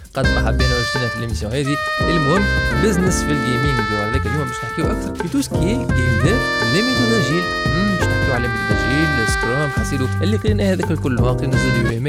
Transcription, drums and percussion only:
0.24 kick loud
0.24 closed hi-hat medium
0.46 closed hi-hat soft
0.59 kick medium
0.59 closed hi-hat medium
0.80 closed hi-hat medium
0.94 cross-stick loud
0.94 closed hi-hat medium
1.16 closed hi-hat medium
1.29 closed hi-hat medium
1.51 closed hi-hat soft
1.65 closed hi-hat medium
1.86 cross-stick soft
1.86 closed hi-hat medium
2.01 kick medium
2.01 closed hi-hat medium
2.22 closed hi-hat soft
2.36 cross-stick loud
2.36 closed hi-hat medium
2.57 kick medium
2.57 closed hi-hat soft
2.71 closed hi-hat medium
2.92 closed hi-hat soft
3.07 kick loud
3.07 closed hi-hat medium
3.29 closed hi-hat soft
3.42 closed hi-hat medium
3.63 kick medium
3.63 closed hi-hat soft
3.77 cross-stick loud
3.77 closed hi-hat medium
3.99 closed hi-hat soft
4.14 cross-stick soft
4.14 closed hi-hat medium
4.34 closed hi-hat medium
4.49 closed hi-hat medium
4.69 closed hi-hat medium
4.84 kick medium
4.84 closed hi-hat medium
5.06 closed hi-hat soft
5.19 cross-stick loud
5.19 closed hi-hat medium
5.40 closed hi-hat soft
5.54 kick medium
5.54 closed hi-hat medium
5.75 closed hi-hat soft
5.89 kick loud
5.89 closed hi-hat medium
6.12 closed hi-hat medium
6.25 kick medium
6.25 closed hi-hat medium
6.46 closed hi-hat soft
6.60 cross-stick loud
6.60 closed hi-hat medium
6.81 closed hi-hat medium
6.95 closed hi-hat medium
7.16 closed hi-hat medium
7.31 closed hi-hat medium
7.51 cross-stick soft
7.51 closed hi-hat soft
7.66 kick medium
7.66 closed hi-hat medium
7.87 closed hi-hat soft
8.01 cross-stick loud
8.01 closed hi-hat medium
8.22 kick medium
8.22 closed hi-hat soft
8.36 closed hi-hat medium
8.57 closed hi-hat soft
8.71 kick loud
8.71 closed hi-hat medium
8.93 closed hi-hat medium
9.07 closed hi-hat medium
9.26 kick medium
9.26 closed hi-hat soft
9.41 cross-stick loud
9.41 closed hi-hat medium
9.63 closed hi-hat medium
9.77 kick medium
9.77 cross-stick soft
9.77 closed hi-hat medium
9.98 closed hi-hat soft
10.12 closed hi-hat medium
10.32 closed hi-hat soft
10.47 kick medium
10.47 closed hi-hat medium
10.68 closed hi-hat soft
10.82 cross-stick loud
10.82 closed hi-hat medium
11.04 closed hi-hat soft
11.17 kick medium
11.17 closed hi-hat medium
11.39 closed hi-hat soft
11.53 kick loud
11.53 closed hi-hat medium
11.53 crash medium
11.76 closed hi-hat medium

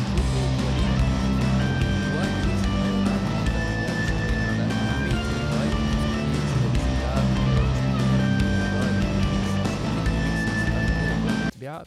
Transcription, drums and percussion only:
0.07 floor tom medium
0.18 kick loud
0.18 crash loud
0.18 crash medium
0.38 crash medium
0.58 snare loud
0.58 crash medium
0.79 kick medium
0.79 crash medium
0.99 kick loud
0.99 crash medium
1.20 crash medium
1.41 snare loud
1.41 crash medium
1.62 crash medium
1.82 kick loud
1.82 crash medium
2.02 crash medium
2.23 snare loud
2.23 crash medium
2.43 kick medium
2.43 crash medium
2.64 kick loud
2.64 crash medium
2.85 crash medium
3.06 snare loud
3.06 crash medium
3.27 crash medium
3.47 kick loud
3.47 crash medium
3.67 crash medium
3.87 snare loud
3.87 crash medium
4.08 kick loud
4.08 crash medium
4.29 kick loud
4.29 crash medium
4.49 crash medium
4.70 snare loud
4.70 crash loud
4.90 crash medium
5.10 kick loud
5.10 crash medium
5.31 crash medium
5.51 snare loud
5.51 crash medium
5.72 kick loud
5.72 crash medium
5.93 kick loud
5.93 crash medium
6.13 crash medium
6.34 snare loud
6.34 crash medium
6.55 crash medium
6.75 kick loud
6.75 crash medium
6.96 crash medium
7.16 snare loud
7.16 crash medium
7.37 kick medium
7.37 crash medium
7.57 kick loud
7.57 crash medium
7.78 crash medium
7.99 snare loud
7.99 crash medium
8.20 crash medium
8.39 kick loud
8.39 crash loud
8.61 crash medium
8.81 snare loud
8.81 crash medium
9.02 kick medium
9.02 crash medium
9.23 kick loud
9.23 crash medium
9.44 crash medium
9.65 snare loud
9.65 crash loud
9.86 crash medium
10.06 kick loud
10.06 crash medium
10.26 crash medium
10.47 snare loud
10.47 crash medium
10.67 kick medium
10.67 crash medium
10.88 kick loud
10.88 crash medium
11.08 crash medium
11.29 snare loud
11.29 crash medium

